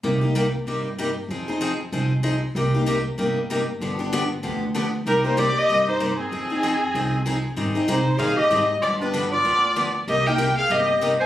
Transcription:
X:1
M:4/4
L:1/8
Q:"Swing" 1/4=191
K:Cm
V:1 name="Violin"
z8 | z8 | z8 | z8 |
B c d e2 c2 A- | A6- A z | z2 c2 f e2 z | d =B2 d4 z |
e g2 f e2 z a |]
V:2 name="Clarinet"
z8 | z8 | z8 | z8 |
E E G G2 E2 C- | C6- C z | z2 E2 A G2 z | F D2 F4 z |
G B2 A G2 z c |]
V:3 name="Steel-string acoustic guitar"
[C,G,B,EG] [B,EG] [C,G,B,EG] z [C,G,B,EG] z [C,G,B,EG] z | [F,CEA] [CEA] [F,CEA] z [F,CEA] z [F,CEA] z | [C,G,B,EG] [B,EG] [C,G,B,EG] z [C,G,B,EG] z [C,G,B,EG] z | [D,F,=B,DG] [B,DG] [D,F,B,DG] z [D,F,B,DG] z [D,F,B,DG] z |
[C,G,B,EG] [B,EG] [C,G,B,EG] z [C,G,B,EG] z [C,G,B,EG] z | [F,CEA] [CEA] [F,CEA] z [F,CEA] z [F,CEA] z | [E,G,CEA] [CEA] [E,G,CEA] z [E,G,CEA] z [E,G,CEA] z | [D,F,=B,DG] [B,DG] [D,F,B,DG] z [D,F,B,DG] z [D,F,B,DG] z |
[C,G,B,EG] [B,EG] [C,G,B,EG] z [C,G,B,EG] z [C,G,B,EG] z |]
V:4 name="Upright bass" clef=bass
C,,4 G,,4 | F,,4 C,,4 | C,,4 G,,,4 | G,,,4 D,,4 |
C,,4 G,,4 | F,,4 C,,4 | A,,2 C,2 B,,2 A,,2 | G,,4 D,,4 |
C,,4 G,,,4 |]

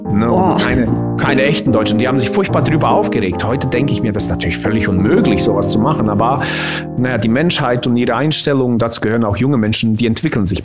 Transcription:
X:1
M:4/4
L:1/8
Q:"Swing" 1/4=135
K:Eb
V:1 name="Grand piano" clef=bass
F,,2 [F,A,E] z [B,,,B,,]2 [A,B,E] z | [A,,C]2 [A,CG] z [B,,,B,,]2 [A,B,E] z | [F,,F,]2 [F,A,E] z B,,,2 [A,B,E] z | [E,,E,G,CF]8- |
[E,,E,G,CF]8 |]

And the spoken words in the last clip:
Ne? Und keine, keine echten Deutschen. Die haben sich furchtbar darüber aufgeregt. Heute denke ich mir, das ist natürlich völlig unmöglich, sowas zu machen. Aber naja, die Menschheit und ihre Einstellungen, dazu gehören auch junge Menschen, die entwickeln sich.